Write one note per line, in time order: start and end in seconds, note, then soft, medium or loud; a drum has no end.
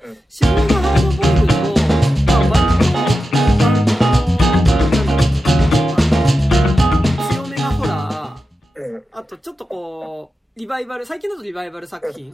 0.42 0.54 D#2 medium
0.42 0.59 A#3 medium
0.42 0.59 C#4 medium
0.42 0.59 F4 medium
0.42 muted clean electric guitar stroke medium
0.42 kick medium
0.42 closed hi-hat medium
0.42 shekere medium
0.57 0.67 D#3 medium
0.57 kick medium
0.57 snare soft
0.57 shekere soft
0.69 1.13 C#2 medium
0.69 0.90 C#3 medium
0.69 snare medium
0.69 closed hi-hat soft
0.69 shekere medium
0.82 0.99 A#3 soft
0.82 0.98 C#4 medium
0.82 0.98 F4 medium
0.82 snare soft
0.82 closed hi-hat soft
0.82 shekere soft
0.96 1.17 F3 medium
0.96 closed hi-hat medium
0.96 shekere medium
1.10 closed hi-hat soft
1.10 shekere soft
1.22 1.44 D#2 medium
1.22 1.44 C#3 medium
1.22 1.38 F#3 medium
1.22 1.38 A#3 medium
1.22 1.39 C#4 medium
1.22 1.39 F4 medium
1.22 closed hi-hat soft
1.22 shekere medium
1.36 kick medium
1.36 shekere soft
1.48 1.70 D#3 medium
1.48 1.65 F#3 medium
1.48 1.65 A#3 medium
1.48 1.65 C#4 medium
1.48 1.65 F4 medium
1.48 closed hi-hat medium
1.48 shekere medium
1.64 shekere soft
1.76 1.97 D#2 medium
1.76 snare medium
1.76 closed hi-hat medium
1.76 shekere medium
1.89 2.05 A#3 soft
1.89 2.05 C#4 medium
1.89 2.05 F4 medium
1.89 snare medium
1.89 closed hi-hat soft
1.89 shekere soft
2.02 2.13 C#3 medium
2.02 snare soft
2.02 closed hi-hat medium
2.02 shekere medium
2.15 2.48 C#2 medium
2.15 closed hi-hat soft
2.15 shekere soft
2.27 2.39 F3 medium
2.27 2.44 F#3 medium
2.27 2.44 A#3 medium
2.27 2.45 C#4 medium
2.27 2.45 F4 medium
2.27 kick medium
2.27 closed hi-hat medium
2.27 shekere medium
2.41 2.52 F#3 medium
2.41 shekere soft
2.54 2.66 F2 loud
2.54 2.71 D#3 medium
2.54 2.71 B3 medium
2.54 2.71 D#4 medium
2.54 2.71 G#4 medium
2.54 kick medium
2.54 closed hi-hat medium
2.54 shekere medium
2.68 2.90 F2 medium
2.68 kick medium
2.68 snare soft
2.68 closed hi-hat soft
2.68 shekere soft
2.80 3.02 C#3 medium
2.80 snare medium
2.80 closed hi-hat soft
2.80 shekere medium
2.94 3.11 B3 soft
2.94 3.11 D#4 medium
2.94 3.10 G#4 medium
2.94 snare soft
2.94 shekere soft
3.06 3.28 F3 medium
3.06 snare soft
3.06 closed hi-hat medium
3.06 shekere medium
3.20 closed hi-hat soft
3.20 shekere soft
3.33 3.55 C#3 medium
3.33 3.50 D#3 medium
3.33 3.51 B3 medium
3.33 3.51 D#4 medium
3.33 3.51 G#4 medium
3.33 open hi-hat medium
3.33 shekere medium
3.47 3.91 G#2 medium
3.47 kick medium
3.47 shekere soft
3.59 3.82 D#3 medium
3.59 3.77 D#3 medium
3.59 3.78 B3 medium
3.59 3.78 D#4 medium
3.59 muted clean electric guitar stroke medium
3.59 closed hi-hat medium
3.59 shekere medium
3.75 shekere soft
3.87 snare medium
3.87 closed hi-hat soft
3.87 shekere medium
4.00 4.11 B2 medium
4.00 4.17 B3 soft
4.00 4.17 D#4 medium
4.00 4.17 G#4 medium
4.00 snare medium
4.00 shekere soft
4.13 muted fingered electric bass stroke soft
4.13 kick medium
4.13 closed hi-hat medium
4.13 shekere medium
4.27 4.38 F2 medium
4.27 closed hi-hat soft
4.27 shekere soft
4.39 4.57 D#3 medium
4.39 4.51 F3 medium
4.39 4.57 B3 medium
4.39 4.57 D#4 medium
4.39 4.57 G#4 medium
4.39 muted fingered electric bass stroke soft
4.39 kick medium
4.39 closed hi-hat soft
4.39 shekere medium
4.53 4.66 F2 medium
4.53 4.64 F#3 medium
4.53 closed hi-hat soft
4.53 shekere soft
4.65 4.77 D#2 medium
4.65 4.83 F#3 medium
4.65 4.83 A#3 medium
4.65 4.84 C#4 medium
4.65 4.84 F4 medium
4.65 kick medium
4.65 closed hi-hat medium
4.65 shekere medium
4.79 4.91 D#3 medium
4.79 muted fingered electric bass stroke soft
4.79 kick medium
4.79 snare soft
4.79 shekere soft
4.92 5.36 C#2 medium
4.92 5.14 C#3 medium
4.92 snare medium
4.92 closed hi-hat soft
4.92 shekere medium
5.06 5.24 A#3 soft
5.06 5.23 C#4 medium
5.06 5.23 F4 medium
5.06 closed hi-hat soft
5.06 shekere soft
5.18 5.41 F3 medium
5.18 closed hi-hat medium
5.18 shekere medium
5.32 closed hi-hat soft
5.32 shekere soft
5.45 5.68 D#2 medium
5.45 5.67 C#3 medium
5.45 5.63 F#3 medium
5.45 5.63 C#4 medium
5.45 5.63 F4 medium
5.45 muted clean electric guitar stroke medium
5.45 closed hi-hat soft
5.45 shekere medium
5.59 kick medium
5.59 snare soft
5.59 shekere soft
5.71 5.93 D#3 medium
5.71 5.89 A#3 medium
5.71 5.89 C#4 medium
5.71 5.89 F4 medium
5.71 muted clean electric guitar stroke medium
5.71 closed hi-hat medium
5.71 shekere medium
5.88 shekere soft
5.98 6.20 D#2 medium
5.98 snare medium
5.98 closed hi-hat soft
5.98 shekere medium
6.11 6.29 A#3 soft
6.11 6.29 C#4 soft
6.11 6.28 F4 medium
6.11 snare medium
6.11 closed hi-hat soft
6.11 shekere soft
6.25 6.36 C#3 medium
6.25 closed hi-hat medium
6.25 shekere medium
6.38 6.70 C#2 medium
6.38 closed hi-hat soft
6.38 shekere soft
6.51 6.62 F3 medium
6.51 6.68 F#3 medium
6.51 6.68 A#3 medium
6.51 6.68 F4 medium
6.51 muted clean electric guitar stroke medium
6.51 kick medium
6.51 closed hi-hat medium
6.51 shekere medium
6.65 6.76 F#3 medium
6.65 shekere soft
6.78 6.89 F2 medium
6.78 6.95 B3 medium
6.78 6.95 D#4 medium
6.78 6.95 G#4 medium
6.78 kick medium
6.78 closed hi-hat medium
6.78 shekere medium
6.92 7.13 F2 medium
6.92 7.02 D#3 medium
6.92 kick medium
6.92 closed hi-hat soft
6.92 shekere soft
7.04 7.25 C#3 medium
7.04 snare medium
7.04 closed hi-hat medium
7.04 shekere medium
7.18 7.34 D#4 soft
7.18 7.34 G#4 medium
7.18 snare soft
7.18 shekere soft
7.30 7.51 F3 medium
7.30 closed hi-hat medium
7.30 shekere medium
7.44 closed hi-hat soft
7.44 shekere soft
7.57 7.78 C#3 medium
7.57 7.74 B3 medium
7.57 7.74 G#4 medium
7.57 open hi-hat medium
7.57 shekere medium
7.71 8.14 G#2 medium
7.71 kick medium
7.71 shekere soft
7.83 8.05 D#3 medium
7.83 8.00 B3 medium
7.83 8.00 D#4 medium
7.83 8.00 G#4 medium
7.83 closed hi-hat medium
7.83 shekere medium
7.98 shekere soft
8.10 snare medium
8.10 closed hi-hat soft
8.10 shekere medium
8.23 8.34 B2 medium
8.23 8.40 D#4 soft
8.23 8.39 G#4 medium
8.23 snare medium
8.23 shekere soft
8.36 kick medium
8.36 snare soft
8.36 closed hi-hat medium
8.36 shekere medium
8.50 8.61 F2 medium
8.50 closed hi-hat soft
8.50 shekere soft
8.62 8.73 F3 medium
8.62 8.79 B3 medium
8.62 8.79 D#4 medium
8.62 8.79 G#4 medium
8.62 muted fingered electric bass stroke soft
8.62 kick medium
8.62 closed hi-hat soft
8.62 shekere medium
8.75 8.88 F2 medium
8.75 8.85 F#3 medium
8.75 closed hi-hat soft
8.75 shekere soft